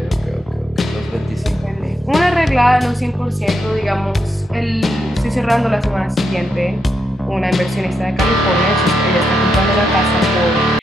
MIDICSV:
0, 0, Header, 1, 4, 480
1, 0, Start_track
1, 0, Tempo, 672646
1, 85, Time_signature, 4, 2, 24, 8
1, 7700, End_track
2, 0, Start_track
2, 0, Title_t, "Overdriven electric guitar"
2, 0, Program_c, 0, 29
2, 5845, Note_on_c, 0, 38, 80
2, 5851, Note_on_c, 0, 45, 87
2, 5852, Note_on_c, 0, 50, 93
2, 6086, Note_off_c, 0, 45, 0
2, 6091, Note_off_c, 0, 38, 0
2, 6093, Note_off_c, 0, 50, 0
2, 6093, Note_on_c, 0, 38, 66
2, 6095, Note_on_c, 0, 45, 70
2, 6096, Note_on_c, 0, 50, 80
2, 6323, Note_off_c, 0, 45, 0
2, 6324, Note_off_c, 0, 38, 0
2, 6326, Note_on_c, 0, 38, 82
2, 6331, Note_off_c, 0, 50, 0
2, 6332, Note_on_c, 0, 45, 87
2, 6334, Note_on_c, 0, 50, 91
2, 6563, Note_off_c, 0, 38, 0
2, 6566, Note_off_c, 0, 45, 0
2, 6571, Note_off_c, 0, 50, 0
2, 6572, Note_on_c, 0, 38, 77
2, 6574, Note_on_c, 0, 45, 71
2, 6579, Note_on_c, 0, 50, 84
2, 6800, Note_off_c, 0, 38, 0
2, 6806, Note_off_c, 0, 45, 0
2, 6809, Note_off_c, 0, 50, 0
2, 6809, Note_on_c, 0, 38, 77
2, 6815, Note_on_c, 0, 45, 82
2, 6818, Note_on_c, 0, 50, 87
2, 7038, Note_off_c, 0, 38, 0
2, 7041, Note_off_c, 0, 45, 0
2, 7047, Note_off_c, 0, 50, 0
2, 7047, Note_on_c, 0, 38, 80
2, 7050, Note_on_c, 0, 45, 74
2, 7056, Note_on_c, 0, 50, 80
2, 7279, Note_off_c, 0, 38, 0
2, 7282, Note_off_c, 0, 45, 0
2, 7285, Note_off_c, 0, 50, 0
2, 7287, Note_on_c, 0, 38, 83
2, 7291, Note_on_c, 0, 45, 97
2, 7294, Note_on_c, 0, 50, 95
2, 7513, Note_off_c, 0, 38, 0
2, 7520, Note_off_c, 0, 45, 0
2, 7520, Note_off_c, 0, 50, 0
2, 7522, Note_on_c, 0, 38, 76
2, 7528, Note_on_c, 0, 45, 80
2, 7529, Note_on_c, 0, 50, 90
2, 7700, Note_off_c, 0, 38, 0
2, 7700, Note_off_c, 0, 45, 0
2, 7700, Note_off_c, 0, 50, 0
2, 7700, End_track
3, 0, Start_track
3, 0, Title_t, "Picked electric bass"
3, 0, Program_c, 1, 34
3, 79, Note_on_c, 1, 26, 83
3, 286, Note_off_c, 1, 26, 0
3, 329, Note_on_c, 1, 26, 76
3, 532, Note_off_c, 1, 26, 0
3, 567, Note_on_c, 1, 26, 77
3, 771, Note_off_c, 1, 26, 0
3, 804, Note_on_c, 1, 26, 78
3, 1009, Note_off_c, 1, 26, 0
3, 1043, Note_on_c, 1, 26, 81
3, 1249, Note_off_c, 1, 26, 0
3, 1288, Note_on_c, 1, 26, 78
3, 1491, Note_off_c, 1, 26, 0
3, 1527, Note_on_c, 1, 26, 81
3, 1731, Note_off_c, 1, 26, 0
3, 1763, Note_on_c, 1, 31, 81
3, 1969, Note_off_c, 1, 31, 0
3, 2004, Note_on_c, 1, 31, 83
3, 2210, Note_off_c, 1, 31, 0
3, 2238, Note_on_c, 1, 31, 72
3, 2446, Note_off_c, 1, 31, 0
3, 2481, Note_on_c, 1, 31, 80
3, 2688, Note_off_c, 1, 31, 0
3, 2724, Note_on_c, 1, 31, 79
3, 2930, Note_off_c, 1, 31, 0
3, 2962, Note_on_c, 1, 31, 80
3, 3168, Note_off_c, 1, 31, 0
3, 3210, Note_on_c, 1, 31, 82
3, 3413, Note_off_c, 1, 31, 0
3, 3448, Note_on_c, 1, 38, 82
3, 3652, Note_off_c, 1, 38, 0
3, 3689, Note_on_c, 1, 36, 77
3, 3893, Note_off_c, 1, 36, 0
3, 3921, Note_on_c, 1, 36, 82
3, 4128, Note_off_c, 1, 36, 0
3, 4164, Note_on_c, 1, 36, 73
3, 4370, Note_off_c, 1, 36, 0
3, 4407, Note_on_c, 1, 36, 73
3, 4612, Note_off_c, 1, 36, 0
3, 4644, Note_on_c, 1, 36, 73
3, 4850, Note_off_c, 1, 36, 0
3, 4885, Note_on_c, 1, 36, 83
3, 5091, Note_off_c, 1, 36, 0
3, 5133, Note_on_c, 1, 36, 76
3, 5335, Note_off_c, 1, 36, 0
3, 5366, Note_on_c, 1, 36, 76
3, 5571, Note_off_c, 1, 36, 0
3, 5606, Note_on_c, 1, 36, 73
3, 5811, Note_off_c, 1, 36, 0
3, 5846, Note_on_c, 1, 26, 87
3, 6051, Note_off_c, 1, 26, 0
3, 6085, Note_on_c, 1, 26, 77
3, 6291, Note_off_c, 1, 26, 0
3, 6324, Note_on_c, 1, 26, 78
3, 6530, Note_off_c, 1, 26, 0
3, 6563, Note_on_c, 1, 26, 78
3, 6769, Note_off_c, 1, 26, 0
3, 6808, Note_on_c, 1, 26, 82
3, 7012, Note_off_c, 1, 26, 0
3, 7048, Note_on_c, 1, 26, 80
3, 7252, Note_off_c, 1, 26, 0
3, 7291, Note_on_c, 1, 26, 79
3, 7494, Note_off_c, 1, 26, 0
3, 7526, Note_on_c, 1, 26, 79
3, 7700, Note_off_c, 1, 26, 0
3, 7700, End_track
4, 0, Start_track
4, 0, Title_t, "Drums"
4, 81, Note_on_c, 9, 36, 92
4, 81, Note_on_c, 9, 42, 55
4, 152, Note_off_c, 9, 36, 0
4, 152, Note_off_c, 9, 42, 0
4, 556, Note_on_c, 9, 42, 59
4, 559, Note_on_c, 9, 38, 98
4, 628, Note_off_c, 9, 42, 0
4, 631, Note_off_c, 9, 38, 0
4, 1041, Note_on_c, 9, 42, 58
4, 1042, Note_on_c, 9, 36, 102
4, 1113, Note_off_c, 9, 36, 0
4, 1113, Note_off_c, 9, 42, 0
4, 1524, Note_on_c, 9, 42, 53
4, 1527, Note_on_c, 9, 38, 98
4, 1595, Note_off_c, 9, 42, 0
4, 1598, Note_off_c, 9, 38, 0
4, 1764, Note_on_c, 9, 36, 89
4, 1835, Note_off_c, 9, 36, 0
4, 2005, Note_on_c, 9, 42, 52
4, 2076, Note_off_c, 9, 42, 0
4, 2482, Note_on_c, 9, 42, 52
4, 2484, Note_on_c, 9, 38, 91
4, 2553, Note_off_c, 9, 42, 0
4, 2556, Note_off_c, 9, 38, 0
4, 2959, Note_on_c, 9, 42, 52
4, 2964, Note_on_c, 9, 36, 104
4, 3031, Note_off_c, 9, 42, 0
4, 3036, Note_off_c, 9, 36, 0
4, 3444, Note_on_c, 9, 42, 55
4, 3447, Note_on_c, 9, 38, 97
4, 3515, Note_off_c, 9, 42, 0
4, 3518, Note_off_c, 9, 38, 0
4, 3686, Note_on_c, 9, 36, 90
4, 3757, Note_off_c, 9, 36, 0
4, 3924, Note_on_c, 9, 42, 53
4, 3996, Note_off_c, 9, 42, 0
4, 4164, Note_on_c, 9, 36, 71
4, 4236, Note_off_c, 9, 36, 0
4, 4403, Note_on_c, 9, 42, 58
4, 4406, Note_on_c, 9, 38, 99
4, 4474, Note_off_c, 9, 42, 0
4, 4477, Note_off_c, 9, 38, 0
4, 4886, Note_on_c, 9, 42, 60
4, 4887, Note_on_c, 9, 36, 104
4, 4957, Note_off_c, 9, 42, 0
4, 4958, Note_off_c, 9, 36, 0
4, 5368, Note_on_c, 9, 42, 55
4, 5371, Note_on_c, 9, 38, 93
4, 5439, Note_off_c, 9, 42, 0
4, 5442, Note_off_c, 9, 38, 0
4, 5848, Note_on_c, 9, 36, 99
4, 5848, Note_on_c, 9, 42, 55
4, 5919, Note_off_c, 9, 36, 0
4, 5919, Note_off_c, 9, 42, 0
4, 6327, Note_on_c, 9, 42, 53
4, 6330, Note_on_c, 9, 38, 98
4, 6398, Note_off_c, 9, 42, 0
4, 6401, Note_off_c, 9, 38, 0
4, 6809, Note_on_c, 9, 36, 107
4, 6809, Note_on_c, 9, 42, 54
4, 6880, Note_off_c, 9, 42, 0
4, 6881, Note_off_c, 9, 36, 0
4, 6933, Note_on_c, 9, 38, 30
4, 7004, Note_off_c, 9, 38, 0
4, 7292, Note_on_c, 9, 42, 56
4, 7295, Note_on_c, 9, 38, 95
4, 7364, Note_off_c, 9, 42, 0
4, 7367, Note_off_c, 9, 38, 0
4, 7700, End_track
0, 0, End_of_file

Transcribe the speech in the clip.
Ok, ok, ok, 2.25. Una arreglada, no 100%, digamos, el, estoy cerrando la semana siguiente una inversionista de California, ella está comprando una casa por